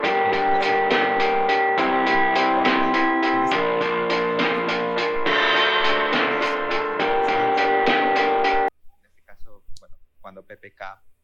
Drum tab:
CC |------|------|------|x-----|
HH |xxxxxx|xxxxxx|xxxxxx|-xxxxx|
SD |---o--|---o--|---o--|---o--|
BD |oo----|o-----|oo----|o-----|

CC |------|
HH |xxxxxx|
SD |---o--|
BD |oo----|